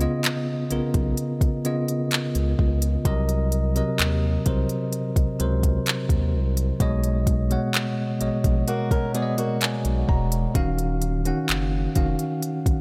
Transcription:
Already playing: tine electric piano D#5
0.00 tine electric piano C#3 B3 F4 D#5, closed hi-hat
0.24 clap, closed hi-hat
0.70 sub bass B1, tine electric piano C#3 B3 F4 A#4, closed hi-hat
0.94 sub bass B1, kick, closed hi-hat
1.17 closed hi-hat
1.41 kick, closed hi-hat
1.65 tine electric piano C#3 B3 F4 D#5, closed hi-hat
1.88 closed hi-hat
2.11 clap, closed hi-hat
2.35 sub bass C#2, closed hi-hat
2.59 sub bass C#2, kick
2.82 closed hi-hat
3.05 sub bass C2, tine electric piano C3 F#3 A#4 D#5, kick, closed hi-hat
3.29 closed hi-hat
3.52 closed hi-hat
3.75 tine electric piano C3 F#3 A#4 D#5, closed hi-hat
3.99 sub bass D#2, clap, closed hi-hat
4.45 sub bass C2, tine electric piano C3 F#3 A#4 C5, kick, closed hi-hat
4.69 closed hi-hat
4.93 closed hi-hat
5.16 sub bass C#2, kick, closed hi-hat
5.39 sub bass C#2, tine electric piano C3 F#3 A#4 C5, closed hi-hat
5.63 kick, closed hi-hat
5.86 clap, closed hi-hat
6.09 sub bass D#2, kick, closed hi-hat
6.34 sub bass C2
6.57 closed hi-hat
6.80 sub bass B1, tine electric piano B2 G#3 C#5 D#5, kick, closed hi-hat
7.04 closed hi-hat
7.27 kick, closed hi-hat
7.50 tine electric piano B2 G#3 C#5 F#5, closed hi-hat
7.74 clap, closed hi-hat
8.21 sub bass A#1, tine electric piano B2 G#3 C#5 D#5, closed hi-hat
8.44 sub bass A#1, kick, closed hi-hat
8.67 steel-string acoustic guitar A#3 F#4, tine electric piano F#5, closed hi-hat
8.91 steel-string acoustic guitar C#4 A#4, kick, closed hi-hat
9.14 tine electric piano B2 G#3 C#5 D5, steel-string acoustic guitar B3 G#4, closed hi-hat
9.22 tine electric piano D#5
9.38 steel-string acoustic guitar A#3 F#4, closed hi-hat
9.61 tine electric piano G#5, clap, closed hi-hat
9.85 sub bass B1, closed hi-hat
10.09 sub bass E1, tine electric piano A#5, kick
10.32 closed hi-hat
10.55 sub bass D#1, tine electric piano D#3 C#4 F#4 F5, kick, closed hi-hat
10.78 closed hi-hat
11.02 closed hi-hat
11.25 tine electric piano D#3 C#4 F#4 F#5, closed hi-hat
11.49 sub bass F#1, clap, closed hi-hat
11.95 sub bass F1, tine electric piano D#3 C#4 F#4 F5, kick, closed hi-hat
12.19 closed hi-hat
12.42 closed hi-hat
12.66 sub bass G#1, kick, closed hi-hat

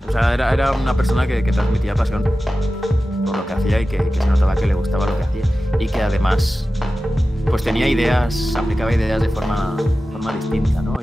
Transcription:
Already playing: ambient pad G3 A4 A#4
0.08 sub bass G1, low woodblock
0.22 kick, shaker
0.51 kick, low woodblock
0.65 shaker
0.73 clap
0.87 shaker
0.95 sub bass A#1
1.09 low woodblock, shaker
1.17 kick
1.52 shaker
1.60 clap
1.74 kick, shaker
1.83 sub bass G1
1.96 kick, shaker
2.25 kick, low woodblock
2.40 shaker
2.48 clap
2.61 shaker
2.83 low woodblock, shaker
2.91 kick
3.18 ambient pad C5
3.26 shaker
3.35 clap
3.48 shaker
3.56 sub bass G1, low woodblock
3.69 kick, shaker
3.99 sub bass C2, kick, low woodblock
4.13 shaker
4.21 clap
4.35 shaker
4.43 sub bass G1
4.57 low woodblock, shaker
4.65 kick
5.00 shaker
5.08 clap
5.22 kick, shaker
5.30 sub bass G1
5.43 kick, shaker
5.73 kick, low woodblock
5.87 shaker
5.95 clap
6.09 shaker
6.17 sub bass A1
6.31 low woodblock, shaker
6.38 sub bass D1, ambient pad D3, kick
6.59 ambient pad A3
6.71 ambient pad E4, shaker
6.82 clap
6.96 shaker
7.04 sub bass D1, ambient pad F4, low woodblock
7.17 kick, shaker
7.47 kick, low woodblock
7.61 shaker
7.69 clap
7.83 shaker
7.91 sub bass F1
8.05 low woodblock, shaker
8.12 kick
8.48 shaker
8.56 clap
8.69 kick, shaker
8.78 sub bass D1
8.91 kick, shaker
9.21 kick, low woodblock
9.35 shaker
9.43 clap
9.56 shaker
9.78 low woodblock, shaker
9.86 kick
10.22 shaker
10.30 clap
10.43 shaker
10.49 sub bass D1, ambient pad D4, low woodblock
10.65 kick, shaker
10.91 ambient pad G4

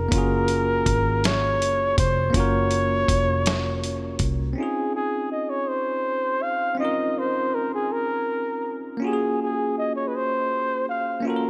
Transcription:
Already playing: tine electric piano G#4, flugelhorn A#4
0.09 fingered electric bass F#1, tine electric piano A#3 C#4, kick, closed hi-hat
0.14 tine electric piano F4 F#4
0.18 tine electric piano G#4
0.48 closed hi-hat
0.86 fingered electric bass G#1, kick, closed hi-hat
1.24 flugelhorn C#5, snare, closed hi-hat
1.60 fingered electric bass F#1, closed hi-hat
1.98 fingered electric bass F1, flugelhorn C5, kick, closed hi-hat
2.30 tine electric piano A#3 C#4, kick
2.34 fingered electric bass F#1, tine electric piano F4 F#4, flugelhorn C#5, closed hi-hat
2.40 tine electric piano A#4
2.71 closed hi-hat
3.08 fingered electric bass F1, kick, closed hi-hat
3.46 snare, closed hi-hat
3.84 closed hi-hat
4.19 fingered electric bass C2, kick, closed hi-hat
4.53 tine electric piano C4 C#4
4.58 tine electric piano D#4 F4, flugelhorn G#4
4.63 tine electric piano G#4
4.95 flugelhorn G#4
5.32 flugelhorn D#5
5.50 flugelhorn C#5
5.68 flugelhorn C5
6.43 flugelhorn F5
6.75 tine electric piano C4 C#4
6.79 tine electric piano D#4 F4, flugelhorn D#5
6.85 tine electric piano A#4
7.18 flugelhorn C5
7.55 flugelhorn A#4
7.74 flugelhorn G#4
7.92 flugelhorn A#4
8.97 tine electric piano A#3 C#4
9.02 tine electric piano F4 F#4, flugelhorn G#4
9.07 tine electric piano G4
9.13 tine electric piano G#4
9.41 flugelhorn G#4
9.78 flugelhorn D#5
9.96 flugelhorn C#5
10.08 flugelhorn B4
10.16 flugelhorn C5
10.89 flugelhorn F5
11.20 tine electric piano A#3 C#4
11.25 tine electric piano F4 F#4, flugelhorn A#4
11.30 tine electric piano A4
11.36 tine electric piano A#4

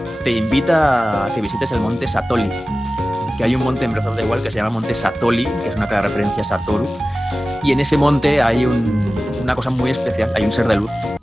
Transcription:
Already playing: upright piano C#4 F4 A#4
0.05 clarinet C#5, high timbale, short guiro
0.20 upright bass F2, high conga, high timbale, long guiro
0.51 upright bass F2, upright piano C#4 F4 A#4, bombo low, bombo rim, high conga, high timbale, short guiro
0.67 high timbale, short guiro
0.82 upright bass A#1, clarinet F5, bombo low, high conga, high timbale, long guiro
0.98 clarinet F5, bombo rim
1.13 upright piano C#4 F4 C5, bombo rim, high conga, high timbale, short guiro
1.28 clarinet G#5, high timbale, short guiro
1.43 upright bass F2, clarinet A#5, high conga, high timbale, long guiro
1.74 upright bass F2, upright piano C#4 F4 A#4, bombo low, bombo rim, high conga, high timbale, short guiro
1.90 high timbale, short guiro
2.05 upright bass F#1, clarinet G#5, bombo low, high conga, high timbale, long guiro
2.21 clarinet F#5
2.35 upright piano C#4 F#4 A#4, clarinet F5, bombo rim, high conga, high timbale, short guiro
2.51 clarinet F#5, high timbale, short guiro
2.67 upright bass C#2, clarinet A#5, high conga, high timbale, long guiro
2.98 upright bass G#2, upright piano C#4 F#4 A#4, bombo low, bombo rim, high conga, high timbale, short guiro
3.13 high timbale, short guiro
3.28 upright bass C#2, clarinet G#5, bombo low, high conga, high timbale, long guiro
3.45 clarinet G#5, bombo rim
3.60 upright piano C#4 F4 G#4, clarinet G#5, bombo rim, high conga, high timbale, short guiro
3.75 clarinet F5, high timbale, short guiro
3.91 upright bass G#1, clarinet F5, high conga, high timbale, long guiro
4.21 upright bass G#1, upright piano C#4 F4 G#4, bombo low, bombo rim, high conga, high timbale, short guiro
4.37 high timbale, short guiro
4.53 upright bass A#1, bombo low, high conga, high timbale, long guiro
4.68 bombo rim
4.82 upright piano C#4 F4 A#4, clarinet C#5, bombo rim, high conga, high timbale, short guiro
4.99 clarinet C#5, high timbale, short guiro
5.15 upright bass F2, high conga, high timbale, long guiro
5.45 upright bass F2, upright piano C#4 F4 A#4, bombo low, bombo rim, high conga, high timbale, short guiro
5.61 clarinet D#5, high timbale, short guiro
5.76 upright bass A#1, clarinet F5, bombo low, high conga, high timbale, long guiro
5.92 clarinet F5, bombo rim
6.06 upright piano C#4 F4 G#4, bombo rim, high conga, high timbale, short guiro
6.23 clarinet G#5, high timbale, short guiro
6.38 upright bass F2, clarinet A#5, high conga, high timbale, long guiro
6.69 upright bass F2, upright piano C#4 F4 C#5, bombo low, bombo rim, high conga, high timbale, low timbale, short guiro
6.84 high timbale, short guiro
7.00 upright bass F#1, clarinet G#5, bombo low, high conga, high timbale, long guiro
7.15 clarinet F#5, bombo rim
7.30 upright piano C#4 F#4 A#4, clarinet F5, bombo rim, high conga, high timbale, short guiro
7.46 clarinet F#5, high timbale, short guiro
7.61 upright bass C#2, clarinet A#5, high conga, high timbale, long guiro
7.92 upright bass C#2, upright piano C#4 F#4 A#4, bombo low, bombo rim, high conga, high timbale, low timbale, short guiro
8.08 high timbale, short guiro
8.23 upright bass C#2, clarinet G#5, bombo low, high conga, high timbale, long guiro
8.39 clarinet F5, bombo rim
8.54 upright piano C#4 F4 G#4, clarinet C#5, bombo rim, high conga, high timbale, short guiro
8.65 high timbale
8.70 clarinet C#5, short guiro
8.75 high timbale
8.85 upright bass G#1, clarinet C5, high conga, high timbale, long guiro
9.02 high conga
9.07 low timbale
9.16 upright bass D#2, upright piano C4 D#4 G#4, bombo low, bombo rim, low timbale, short guiro
9.22 low conga
9.27 low timbale
9.32 low conga, short guiro
9.37 low timbale
9.47 upright bass A#1, bombo low, high conga, high timbale, long guiro
9.78 upright bass F2, clarinet A#3, upright piano C#4 F4 A#4, flute C#5, bombo rim, high conga, high timbale, short guiro
9.93 clarinet A#3, flute C#5, high timbale, short guiro
10.10 upright bass F2, high conga, high timbale, long guiro
10.41 upright bass F2, upright piano C#4 F4 A#4, bombo low, bombo rim, high conga, high timbale, low timbale, short guiro
10.57 high timbale, short guiro
10.71 upright bass A#1, clarinet C#4, flute F5, bombo low, high conga, high timbale, long guiro
10.87 clarinet C#4, flute F5, bombo rim
11.03 upright bass F2, upright piano C#4 F4 A#4, bombo rim, high conga, high timbale, short guiro

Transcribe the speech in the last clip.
te invita a que visites el monte Satoli, que hay un monte en Breath of the Wild que se llama Monte Satoli, que es una clara referencia a Satoru, y en ese monte hay un- una cosa muy especial, hay un ser de luz,